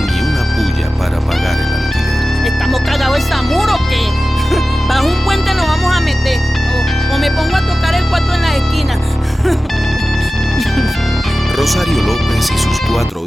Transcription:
0.08 fingered electric bass D1, lead electric guitar G5
1.32 lead electric guitar G5
1.92 fingered electric bass D1, lead electric guitar A5
2.85 lead electric guitar F5
3.15 lead electric guitar E5
3.76 fingered electric bass D1, lead electric guitar C5
5.00 lead electric guitar E5
5.62 lead electric guitar A#5
5.67 fingered electric bass D1
6.56 lead electric guitar A5
6.87 lead electric guitar G5
7.50 fingered electric bass D1, lead electric guitar E5
9.38 fingered electric bass D1
9.70 fingered electric bass D1, lead electric guitar A5
9.77 lead electric guitar A5
9.85 lead electric guitar A5
9.92 lead electric guitar A5
10.00 fingered electric bass D1, lead electric guitar A5
10.07 lead electric guitar A5
10.15 lead electric guitar A5
10.22 lead electric guitar A5
10.29 fingered electric bass D1, lead electric guitar A5
10.37 lead electric guitar A5
10.44 lead electric guitar A5
10.52 lead electric guitar A5
10.60 lead electric guitar A5
10.64 fingered electric bass D1, lead electric guitar G5
10.95 fingered electric bass D1, lead electric guitar F5
11.24 fingered electric bass D1, lead electric guitar D5
11.32 lead electric guitar D5
11.39 lead electric guitar D5
11.46 lead electric guitar D5
11.55 fingered electric bass D1, lead electric guitar D5
11.62 lead electric guitar D5
11.70 lead electric guitar D5
11.78 lead electric guitar D5
11.87 fingered electric bass D1, lead electric guitar D5
11.92 lead electric guitar D5
12.00 lead electric guitar D5
12.08 lead electric guitar D5
12.15 fingered electric bass D1, lead electric guitar D5
12.22 lead electric guitar D5
12.31 lead electric guitar D5
12.38 lead electric guitar D5
12.46 fingered electric bass D1, lead electric guitar C5 D5
12.57 lead electric guitar C5
12.64 lead electric guitar C5
12.72 lead electric guitar C5
12.79 fingered electric bass D1, lead electric guitar C5
12.86 lead electric guitar C5

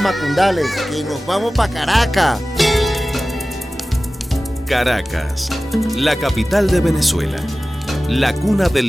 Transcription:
Already playing: fingered electric bass G1, grand piano G2 G3 D4 B4 F#5, string section D4 F#4 B4
0.37 fingered electric bass G1, string section A4, closed hi-hat
0.76 string section B3 D4 G4, grand piano D4 G4 B4 D5, cross-stick, closed hi-hat
1.16 closed hi-hat
1.55 fingered electric bass B1, string section F#4, kick, closed hi-hat
1.94 fingered electric bass C2, grand piano C3 B3 G4 B4 D5, string section B3 E4 G4, kick, closed hi-hat
2.03 grand piano E5
2.35 string section E4 G4 B4, closed hi-hat
2.74 fingered electric bass C2, kick, closed hi-hat
3.13 grand piano C3 G4 B4 D5, string section B3 E4 G4, cross-stick, closed hi-hat
3.21 grand piano E5
3.53 closed hi-hat
3.91 fingered electric bass B1, kick, closed hi-hat
4.31 fingered electric bass C#2, grand piano C#3 C#4 G4 A4 E5, string section E4 G4, kick, closed hi-hat
4.70 string section E4 A4, closed hi-hat
5.10 fingered electric bass C#2, closed hi-hat
5.49 grand piano C#4 G4 A4 E5, string section E4 G4 B4, cross-stick, closed hi-hat
5.89 closed hi-hat
6.29 fingered electric bass C#2, kick, closed hi-hat
6.68 fingered electric bass D2, grand piano D3 B3 D4 G4 C#5, string section D4 G4 B4, kick, closed hi-hat
6.76 grand piano D5
7.08 string section B3 D4 G4, closed hi-hat
7.48 fingered electric bass D2, closed hi-hat
7.87 fingered electric bass D2, grand piano D3 A3 D4 F#4 C5, string section D4 F#4 A4, cross-stick, closed hi-hat
7.96 grand piano D5
8.26 closed hi-hat
8.65 fingered electric bass F#1, kick, closed hi-hat

